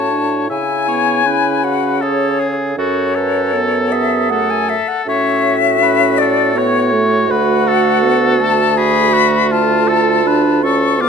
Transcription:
0.00 0.46 A2 medium
0.00 0.11 C#4 medium
0.00 0.51 F#4 medium
0.00 0.49 C#5 medium
0.00 0.49 A5 medium
0.10 0.50 D4 medium
0.48 2.74 C#3 medium
0.48 0.87 E4 medium
0.48 1.25 E4 medium
0.48 0.87 E5 medium
0.48 1.65 G#5 medium
0.88 1.26 B3 medium
0.88 1.28 C#5 medium
1.24 2.77 C#4 medium
1.24 1.65 E4 medium
1.24 2.02 B4 medium
1.63 2.04 F#4 medium
1.63 2.04 F#5 medium
2.01 2.42 G#4 medium
2.01 2.41 A4 medium
2.01 2.55 C#5 medium
2.39 2.78 G#4 medium
2.39 2.78 A4 medium
2.77 4.75 F#2 medium
2.77 3.55 C#4 medium
2.77 3.16 F#4 medium
2.77 3.15 A4 medium
2.77 3.93 C#5 medium
3.15 4.30 A4 medium
3.15 3.55 B4 medium
3.53 4.32 B3 medium
3.53 3.93 A4 medium
3.92 4.80 G#4 medium
3.92 4.31 E5 medium
4.30 4.80 A3 medium
4.30 5.06 A4 medium
4.30 4.52 F#5 medium
4.50 4.71 G#5 medium
4.69 4.89 E5 loud
4.88 5.06 F#5 medium
5.06 7.31 A2 medium
5.06 5.77 C#4 medium
5.06 6.51 F#4 medium
5.06 5.55 C#5 medium
5.06 6.19 E5 loud
5.79 6.56 C#4 medium
5.79 6.16 B4 medium
6.18 6.59 A4 medium
6.18 6.57 D5 loud
6.54 6.94 B3 medium
6.54 8.73 F#4 medium
6.54 6.93 C#5 loud
6.54 7.32 C#5 loud
6.92 7.28 A3 medium
7.29 11.08 D2 medium
7.29 8.04 A3 medium
7.29 7.69 B4 medium
7.29 8.42 F#5 loud
7.67 8.79 A4 medium
8.03 8.39 B3 medium
8.40 10.22 A3 medium
8.40 8.79 A5 loud
8.77 9.52 F#4 medium
8.77 9.15 G#4 medium
8.77 9.51 B5 loud
9.13 9.53 F#4 medium
9.51 11.08 F4 medium
9.51 9.89 F4 medium
9.51 10.64 A5 loud
9.88 10.28 A4 loud
10.25 10.62 D4 medium
10.25 10.64 B4 medium
10.63 11.00 C#4 medium
10.63 11.03 A4 medium
10.63 11.02 C#6 loud
10.99 11.08 B3 medium
10.99 11.08 F4 medium
10.99 11.08 D6 loud

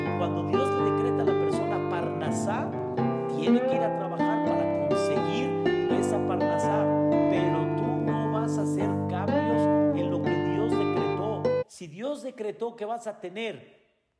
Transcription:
0.00 0.77 D3 medium
0.00 0.53 F4 medium
0.05 1.51 G2 medium
0.53 1.26 G4 medium
0.79 2.97 D3 medium
1.27 1.52 G4 medium
1.52 2.95 G2 medium
1.52 1.66 E4 medium
1.66 2.98 F4 medium
2.01 2.95 B3 soft
2.25 2.72 A2 medium
2.72 2.97 B2 medium
2.97 3.70 C3 medium
2.97 3.70 E3 soft
2.97 3.45 A#3 soft
2.97 4.46 G4 soft
3.47 3.67 B3 medium
3.67 4.91 C4 medium
3.72 5.14 E3 medium
4.19 5.17 D4 medium
4.45 5.86 G2 medium
4.45 4.90 E4 medium
4.91 5.15 G4 loud
5.16 5.85 E3 medium
5.16 5.89 G4 medium
5.65 6.37 F4 loud
5.89 8.79 G2 medium
5.89 6.62 D3 soft
5.89 7.82 B3 soft
6.40 7.36 D4 medium
6.63 7.33 D3 medium
7.12 8.08 E4 medium
7.35 8.06 D3 medium
7.35 8.81 F4 medium
7.83 10.29 B3 soft
8.07 9.51 D3 medium
8.80 11.63 G2 medium
9.28 9.96 D4 medium
9.52 10.23 D3 medium
9.96 10.25 C4 medium
10.24 10.95 D3 medium
10.24 11.45 F4 medium
10.72 10.95 G4 medium
10.96 11.63 D3 medium
10.96 11.13 G4 medium
11.45 11.63 B4 loud

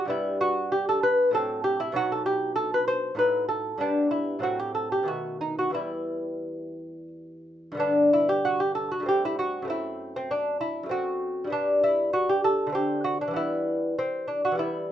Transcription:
0.05 1.28 G2 medium
0.05 1.29 G3 medium
0.05 1.29 B3 medium
0.10 0.40 E4 medium
0.41 0.71 F#4 medium
0.72 0.88 G4 medium
0.89 1.03 A4 medium
1.03 1.33 B4 loud
1.31 1.92 A2 medium
1.31 1.92 F#3 medium
1.31 1.93 C4 medium
1.31 1.63 A4 medium
1.64 1.80 G4 medium
1.80 1.95 E4 medium
1.92 3.12 B2 medium
1.92 3.13 F#3 medium
1.92 3.13 D#4 medium
1.96 2.11 F#4 loud
2.12 2.25 A4 medium
2.26 2.55 G4 medium
2.56 2.71 A4 loud
2.74 2.87 B4 medium
2.88 3.16 C5 loud
3.15 3.77 A2 medium
3.15 3.77 F#3 soft
3.15 3.78 D#4 medium
3.15 3.48 B4 medium
3.49 3.79 A4 medium
3.78 4.39 G2 medium
3.78 4.40 G3 medium
3.78 4.41 B3 medium
3.78 4.11 D4 medium
4.11 4.41 E4 medium
4.39 5.03 A2 medium
4.39 5.04 F#3 soft
4.39 5.05 C4 soft
4.43 4.59 F#4 medium
4.59 4.74 G4 medium
4.75 4.91 A4 medium
4.92 5.08 G4 medium
5.03 5.71 B2 medium
5.03 5.72 D#3 soft
5.03 5.73 A3 soft
5.08 5.40 F#4 medium
5.41 5.58 D#4 medium
5.59 5.74 F#4 medium
5.70 7.73 E2 medium
5.70 7.74 E3 soft
5.70 7.74 G3 soft
5.74 7.08 E4 medium
7.72 8.97 G2 medium
7.72 8.99 D3 medium
7.77 9.00 B3 medium
7.77 8.10 D4 medium
8.13 8.28 E4 medium
8.29 8.44 G4 medium
8.45 8.60 F#4 medium
8.60 8.75 G4 medium
8.75 8.90 A4 medium
8.92 9.06 F#4 medium
9.00 9.63 G2 medium
9.00 9.64 A3 medium
9.06 9.66 C4 medium
9.06 9.22 G4 medium
9.25 9.38 E4 medium
9.39 9.67 F#4 medium
9.62 10.82 F#2 medium
9.62 10.85 A3 medium
9.68 10.15 C4 medium
9.68 10.13 E4 medium
10.16 10.31 C4 medium
10.31 10.60 D4 medium
10.61 10.90 E4 medium
10.83 11.46 F#2 medium
10.83 11.47 A3 soft
10.89 11.49 C4 medium
10.89 11.49 F#4 medium
11.44 12.66 G2 medium
11.44 12.67 G3 medium
11.50 12.68 B3 medium
11.50 11.81 D4 medium
11.83 12.12 E4 medium
12.13 12.28 F#4 medium
12.29 12.43 G4 medium
12.44 12.73 A4 medium
12.67 13.27 D3 medium
12.67 13.31 A3 soft
12.72 13.32 C4 medium
12.72 13.03 G4 medium
13.04 13.19 F#4 medium
13.21 13.36 D4 medium
13.28 14.49 E3 medium
13.28 14.51 G3 medium
13.34 13.98 B3 medium
13.34 13.95 E4 medium
13.99 14.26 C4 medium
14.28 14.42 D4 medium
14.45 14.58 F#4 medium
14.52 14.92 E3 medium
14.52 14.92 G3 soft
14.58 14.92 B3 medium
14.58 14.92 E4 medium

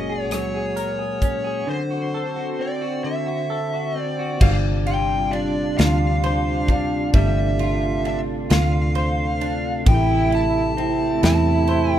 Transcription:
0.00 0.31 F#1 medium
0.00 1.65 A#2 medium
0.00 0.31 F#3 medium
0.00 1.65 G#3 soft
0.00 1.21 C#4 soft
0.00 4.37 F#4 medium
0.00 0.75 A#4 medium
0.00 0.29 D#5 medium
0.10 0.53 G#4 medium
0.31 1.63 C#2 medium
0.31 2.62 F#3 medium
0.31 1.73 C#5 medium
0.31 cross-stick medium
0.31 closed hi-hat medium
0.54 0.98 G#4 soft
0.76 1.77 A#4 medium
0.76 closed hi-hat soft
0.99 1.43 G#4 soft
1.22 1.77 C#4 medium
1.22 kick medium
1.22 closed hi-hat medium
1.44 1.76 G#4 medium
1.67 4.38 D3 medium
1.67 3.04 D3 medium
1.67 4.38 C4 soft
1.67 3.92 C5 medium
1.91 2.35 F#4 medium
2.14 3.49 A4 medium
2.36 2.80 F#4 soft
2.59 3.95 C4 medium
2.59 3.04 D5 medium
2.81 3.25 F#4 medium
3.04 6.27 D3 medium
3.04 3.99 E5 medium
3.26 3.72 F#4 soft
3.50 4.50 A4 medium
3.73 4.18 F#4 soft
3.96 5.33 C4 medium
3.96 4.41 D5 medium
4.19 4.50 F#4 medium
4.40 5.73 G1 medium
4.40 11.99 C3 medium
4.40 7.11 G3 medium
4.40 7.15 G3 medium
4.40 9.56 D4 medium
4.40 9.82 F4 medium
4.40 4.54 F5 medium
4.40 kick loud
4.40 crash medium
4.87 5.77 F4 medium
4.87 5.33 G5 medium
4.87 ride soft
5.32 6.68 D4 medium
5.32 5.77 D5 medium
5.32 ride soft
5.78 7.11 D2 medium
5.78 7.59 F4 soft
5.78 7.10 F5 loud
5.78 snare loud
5.78 ride medium
6.24 8.95 C5 medium
6.24 ride soft
6.68 8.03 D4 medium
6.68 kick medium
6.68 ride soft
7.14 8.46 G1 medium
7.14 9.89 G3 medium
7.14 11.99 A3 medium
7.14 8.05 E5 medium
7.14 kick loud
7.14 ride medium
7.59 8.49 F4 medium
7.59 ride soft
8.04 9.40 D4 medium
8.04 8.19 E5 loud
8.04 ride soft
8.50 9.83 D2 loud
8.50 9.96 F4 medium
8.50 9.84 F5 loud
8.50 snare loud
8.50 ride medium
8.95 11.68 C5 medium
8.95 ride soft
9.41 9.96 D4 medium
9.41 ride soft
9.86 11.19 A1 medium
9.86 11.99 A2 medium
9.86 10.74 E4 loud
9.86 11.99 G4 medium
9.86 10.30 G5 loud
9.86 kick loud
9.86 ride medium
10.32 11.21 E4 medium
10.32 11.21 A5 loud
10.32 ride soft
10.75 11.99 C4 medium
10.75 11.99 E4 loud
10.75 ride soft
11.23 11.99 E2 loud
11.23 11.99 E4 medium
11.23 11.91 A5 loud
11.23 snare loud
11.23 ride medium
11.67 11.99 C5 medium
11.67 ride soft
11.91 11.99 G5 loud

